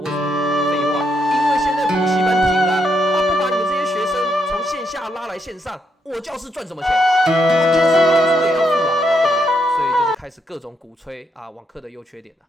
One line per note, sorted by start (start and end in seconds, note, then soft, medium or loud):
0.00 0.97 F#3 soft
0.06 2.81 D3 soft
0.06 1.03 D5 medium
1.01 1.85 A5 medium
1.85 1.96 A5 soft
1.89 4.62 F#3 soft
1.95 2.87 F#5 medium
2.85 3.51 D5 medium
3.52 5.27 D5 medium
6.84 7.29 F#5 medium
7.26 9.94 E3 soft
7.26 8.60 E5 medium
7.49 9.27 B3 soft
7.73 9.50 E4 soft
7.94 9.72 F#4 soft
8.16 9.94 B4 soft
8.59 9.04 D5 medium
9.03 9.26 E5 medium
9.25 9.49 D5 medium
9.48 9.95 B4 medium
9.93 10.15 A4 medium